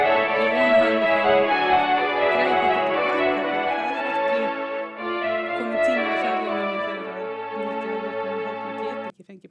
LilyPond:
<<
  \new Staff \with { instrumentName = "Violin section" } { \time 2/4 \key a \major \tempo 4 = 120 e''8 d''8 e''4 | e''8 fis''8 gis''8 fis''8 | d''8 e''8 fis''8 e''8 | d''8 e''8 fis''8 gis''8 |
a''4 r4 | d''8 e''8 f''8 e''8 | d''8 cis''8 d''4 | a'2~ |
a'2 | }
  \new Staff \with { instrumentName = "Violin section" } { \time 2/4 \key a \major <a' cis''>8 <a' cis''>8 <a' cis''>8 <a' cis''>8 | <e' cis''>4 <fis' a'>4 | <b' d''>4 <gis' cis''>4 | <fis' b'>4 b'4 |
<a' cis''>4. r8 | f'4 d'4 | fis'4 e'8 r8 | <cis' a'>2~ |
<cis' a'>2 | }
  \new Staff \with { instrumentName = "Viola section" } { \time 2/4 \key a \major << { e'8 e'8 e'8 e'8 | e'4 d'4~ | d'4 e'4 | d'2 |
cis'4. r8 | f'8 f'8 f'8 f'8 | e'8 e'8 e'8 e'8 | cis'2~ |
cis'2 | } \\ { a8 a8 a8 a8 | gis4 fis4 | fis2~ | fis4 e4 |
e4. r8 | a8 a8 a8 a8 | gis8 gis8 gis8 gis8 | a2~ |
a2 | } >> }
  \new Staff \with { instrumentName = "Cello section" } { \clef bass \time 2/4 \key a \major a'4 e'4 | gis'4 fis'4 | gis'4 fis'4~ | fis'4 e'4 |
cis'4. r8 | a,8 a,8 a,8 a,8 | a,8 a,8 a,8 a,8 | a,2~ |
a,2 | }
  \new Staff \with { instrumentName = "Double bass section" } { \clef bass \time 2/4 \key a \major cis,4 cis,4 | cis,4 d,4 | b,,4 cis,4 | d,4 e,4 |
a,,4. r8 | r2 | r2 | r2 |
r2 | }
>>